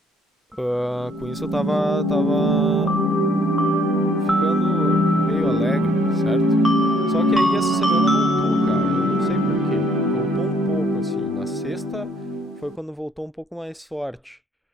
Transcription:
0.51 4.25 E3 medium
0.51 2.38 G3 medium
0.51 2.38 A3 medium
0.51 2.38 C#4 medium
0.51 6.14 G4 medium
0.51 1.42 E6 medium
2.40 6.14 G3 medium
2.40 4.27 B3 medium
2.40 4.27 D4 medium
2.87 3.54 D6 medium
3.58 3.81 D6 medium
4.29 6.16 E3 medium
4.29 6.16 A3 medium
4.29 6.16 C#4 medium
4.29 5.20 E6 medium
6.18 8.05 D3 medium
6.18 8.05 F#3 medium
6.18 8.05 A3 medium
6.18 8.05 C#4 medium
6.18 8.05 F#4 medium
6.65 7.32 D6 medium
7.37 7.81 C#6 medium
7.83 8.06 D6 medium
8.07 11.26 D3 medium
8.07 11.27 G3 medium
8.07 11.26 B3 medium
8.07 11.26 E4 medium
8.07 11.27 G4 medium
8.07 9.45 E6 medium

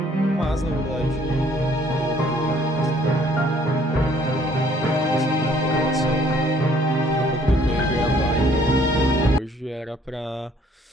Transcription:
0.00 0.40 D#3 medium
0.00 0.12 F3 soft
0.00 0.12 G3 soft
0.00 0.11 C4 medium
0.00 0.43 C4 medium
0.00 0.43 G4 medium
0.00 0.39 D#5 medium
0.00 0.39 C6 soft
0.12 0.41 D#3 soft
0.12 0.41 G3 soft
0.12 0.43 C4 soft
0.41 0.49 C3 soft
0.41 3.91 D#3 soft
0.41 0.70 D#3 soft
0.41 3.91 A#3 soft
0.41 3.91 D#4 soft
0.41 3.91 G#4 soft
0.41 3.92 A#4 soft
0.41 3.91 D#5 soft
0.41 3.92 G#5 soft
0.41 2.14 D#6 soft
0.41 taiko soft
0.41 impact soft
0.70 0.78 C3 soft
0.70 0.80 D#3 soft
1.00 1.08 C3 soft
1.00 1.08 D#3 soft
1.29 1.37 C3 soft
1.29 1.58 D#3 soft
1.59 1.67 C3 soft
1.59 1.68 D#3 soft
1.89 1.97 C3 soft
1.89 1.98 D#3 soft
2.18 2.26 C3 soft
2.18 2.46 D#3 soft
2.18 3.92 C6 soft
2.48 2.56 C3 soft
2.48 2.57 D#3 soft
2.77 2.85 C3 soft
2.77 2.86 D#3 soft
3.06 3.14 C3 soft
3.06 3.35 D#3 medium
3.36 3.44 C3 soft
3.36 3.44 D#3 soft
3.36 5.09 F5 soft
3.36 5.09 F6 soft
3.65 3.74 C3 soft
3.65 3.73 D#3 soft
3.94 4.03 C3 medium
3.94 4.22 D#3 medium
3.94 7.44 D#3 medium
3.94 7.48 C4 medium
3.94 7.24 D#4 medium
3.94 7.48 G4 medium
3.94 6.56 C5 medium
3.94 7.44 D#5 medium
3.94 6.56 G5 medium
3.94 taiko soft
4.24 4.32 C3 soft
4.24 4.33 C3 soft
4.54 4.62 C3 soft
4.83 4.92 C3 medium
4.83 5.11 D#3 medium
5.13 5.21 C3 soft
5.42 5.50 C3 soft
5.42 5.51 C3 soft
5.71 5.79 C3 soft
5.71 5.99 D#3 soft
5.71 6.29 A#6 soft
6.01 6.09 C3 soft
6.01 6.10 C3 soft
6.30 6.39 C3 soft
6.30 7.44 A#6 soft
6.60 6.68 C3 soft
6.60 6.88 D#3 soft
6.60 7.44 G4 soft
6.60 7.45 G5 medium
6.90 6.98 C3 soft
7.19 7.27 C3 soft
7.19 7.28 C3 soft
7.48 7.60 C2 medium
7.48 7.57 C2 medium
7.48 9.38 A#2 medium
7.48 7.57 C3 medium
7.48 9.38 D#3 medium
7.48 9.38 G#3 soft
7.48 9.38 A#3 medium
7.48 9.38 D#4 medium
7.48 8.36 G#4 medium
7.48 9.38 D#5 medium
7.48 8.37 G#5 medium
7.48 taiko medium
7.48 impact medium
7.79 9.38 G6 medium
8.07 8.15 C2 soft
8.07 8.19 C2 soft
8.07 8.16 C3 soft
8.36 8.48 C2 medium
8.36 8.45 C2 medium
8.36 8.45 C3 medium
8.36 8.64 G#4 soft
8.36 9.24 A#4 medium
8.36 9.26 A#5 medium
8.66 8.78 C2 soft
8.66 8.75 C2 soft
8.66 8.75 C3 soft
8.66 8.96 A#4 medium
8.95 9.07 C2 soft
8.95 9.04 C2 soft
8.95 9.04 C3 soft
8.95 9.25 G4 soft
9.25 9.33 C2 medium
9.25 9.37 C2 medium
9.25 9.33 C3 medium
9.25 9.38 G#4 medium
9.25 9.38 G#5 medium
9.25 taiko medium

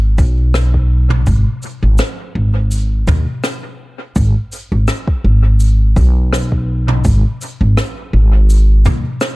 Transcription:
0.00 0.15 G#1 medium
0.18 1.24 B1 medium
0.18 kick loud
0.18 cabasa soft
0.54 cross-stick medium
0.54 cabasa medium
0.74 kick medium
1.10 mid tom medium
1.26 1.44 G#1 medium
1.26 kick loud
1.26 cabasa medium
1.62 cabasa soft
1.83 1.97 G#1 medium
1.98 cross-stick medium
1.98 cabasa medium
2.35 3.04 G#1 medium
2.71 cabasa medium
3.08 3.25 D#2 medium
3.08 kick loud
3.08 mid tom medium
3.08 cabasa soft
3.44 cross-stick medium
3.44 cabasa medium
4.16 4.33 G#1 medium
4.16 kick loud
4.16 cabasa medium
4.52 cabasa soft
4.72 4.86 G#1 medium
4.88 cross-stick medium
4.88 cabasa medium
5.08 kick loud
5.24 5.93 G#1 medium
5.60 cabasa medium
5.96 7.02 B1 medium
5.96 kick loud
5.96 cabasa soft
6.33 cross-stick medium
6.33 cabasa medium
6.52 kick medium
6.88 mid tom medium
7.04 7.22 G#1 medium
7.04 kick loud
7.04 cabasa medium
7.41 cabasa soft
7.61 7.75 G#1 medium
7.77 cross-stick medium
7.77 cabasa medium
8.13 8.82 G#1 medium
8.50 cabasa medium
8.85 9.03 D#2 medium
8.85 kick loud
8.85 mid tom medium
8.85 cabasa soft
9.21 cross-stick medium
9.21 cabasa medium

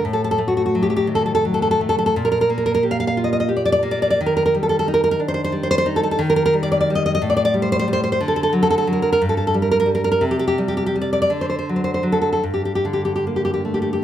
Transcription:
0.05 2.10 A2 medium
0.13 0.21 A4 medium
0.24 0.30 A4 medium
0.31 0.39 A4 medium
0.38 1.43 A3 medium
0.48 0.56 F#4 medium
0.57 0.64 F#4 medium
0.66 0.74 F#4 medium
0.75 1.44 F#3 medium
0.83 0.89 G4 medium
0.90 0.95 G4 medium
0.96 1.06 G4 medium
1.07 2.13 D#3 medium
1.15 1.25 A4 medium
1.26 1.34 A4 medium
1.35 1.43 A4 medium
1.45 2.14 F#3 medium
1.54 1.61 A4 medium
1.62 1.70 A4 medium
1.71 1.79 A4 medium
1.81 2.14 A3 medium
1.89 1.97 A4 loud
1.99 2.05 A4 medium
2.06 2.14 A4 medium
2.16 4.16 A#2 medium
2.25 2.30 A#4 medium
2.32 2.40 A#4 medium
2.41 2.49 A#4 medium
2.50 3.50 A#3 medium
2.58 2.65 A#4 medium
2.66 2.73 A#4 medium
2.75 2.82 A#4 medium
2.83 3.47 G4 medium
2.91 2.99 F5 medium
3.00 3.06 F5 medium
3.07 3.16 F5 loud
3.17 4.19 F4 medium
3.24 3.31 D#5 medium
3.33 3.39 D#5 medium
3.40 3.49 D#5 medium
3.49 4.18 G4 medium
3.57 3.64 D5 medium
3.65 3.71 D5 loud
3.72 3.82 D5 loud
3.83 4.18 A#3 medium
3.91 4.00 D5 loud
4.02 4.09 D5 loud
4.10 4.19 D5 loud
4.21 6.17 D#3 medium
4.26 4.35 A#4 medium
4.37 4.44 A#4 medium
4.46 4.53 A#4 medium
4.55 5.19 G3 medium
4.63 4.68 A4 medium
4.69 4.78 A4 medium
4.79 4.87 A4 medium
4.88 5.85 D#4 medium
4.94 5.03 A#4 medium
5.04 5.10 A#4 medium
5.11 5.20 A#4 loud
5.20 6.20 D4 medium
5.28 5.33 C5 medium
5.34 5.43 C5 medium
5.44 5.53 C5 loud
5.52 6.19 G3 medium
5.63 5.70 C5 medium
5.71 5.77 C5 loud
5.78 5.87 C5 loud
5.86 6.19 D#4 medium
5.96 6.02 A4 medium
6.03 6.10 A4 medium
6.11 6.20 A4 medium
6.19 7.17 D#3 medium
6.30 6.35 A#4 loud
6.36 6.44 A#4 loud
6.46 6.54 A#4 loud
6.54 6.89 G3 medium
6.63 6.71 D5 loud
6.72 6.79 D5 loud
6.81 6.88 D5 loud
6.90 7.19 G3 medium
6.95 7.04 D#5 medium
7.06 7.13 D#5 loud
7.15 7.22 D#5 loud
7.22 8.18 A2 medium
7.30 7.35 D5 medium
7.37 7.44 D5 loud
7.45 7.53 D5 loud
7.54 7.87 G3 medium
7.62 7.70 C5 medium
7.72 7.78 C5 loud
7.79 7.87 C5 loud
7.88 8.17 G3 medium
7.93 8.02 C5 loud
8.04 8.11 C5 medium
8.12 8.20 C5 loud
8.21 9.17 D3 medium
8.28 8.35 A4 loud
8.36 8.42 A4 loud
8.43 8.52 A4 loud
8.53 8.86 F#3 medium
8.63 8.69 A4 loud
8.70 8.77 A4 loud
8.78 8.86 A4 loud
8.87 9.17 F#3 medium
8.93 9.01 A#4 medium
9.02 9.11 A#4 medium
9.12 9.21 A#4 loud
9.22 10.21 G2 medium
9.29 9.36 A4 medium
9.37 9.46 A4 medium
9.47 9.55 A4 medium
9.54 9.85 G3 medium
9.62 9.70 A#4 medium
9.71 9.79 A#4 loud
9.80 9.88 A#4 loud
9.86 10.18 G3 medium
9.95 10.03 A#4 loud
10.04 10.10 A#4 medium
10.12 10.22 A#4 medium
10.21 11.27 C3 medium
10.31 10.38 G4 medium
10.39 10.46 G4 medium
10.48 10.57 G4 medium
10.58 10.94 G3 medium
10.68 10.76 G4 medium
10.77 10.85 G4 medium
10.86 10.95 G4 medium
10.96 11.28 G3 medium
11.02 11.12 D5 medium
11.13 11.21 D5 medium
11.22 11.31 D5 medium
11.30 12.40 D3 medium
11.41 11.48 C5 medium
11.50 11.57 C5 medium
11.59 11.68 C5 medium
11.69 12.02 F#3 soft
11.76 11.83 C5 medium
11.84 11.93 C5 medium
11.94 12.04 C5 medium
12.03 12.39 F#3 medium
12.12 12.20 A4 medium
12.22 12.31 A4 medium
12.33 12.43 A4 medium
12.43 14.04 G2 medium
12.54 12.63 G4 medium
12.65 12.74 G4 medium
12.75 12.84 G4 medium
12.85 14.00 D3 medium
12.93 13.03 G4 medium
13.05 13.14 G4 medium
13.16 13.24 G4 medium
13.27 14.01 A#3 medium
13.36 13.44 G4 medium
13.45 13.52 G4 medium
13.54 13.62 G4 medium
13.65 14.04 A3 soft
13.74 13.81 G4 medium
13.82 13.91 G4 medium
13.93 14.01 G4 medium

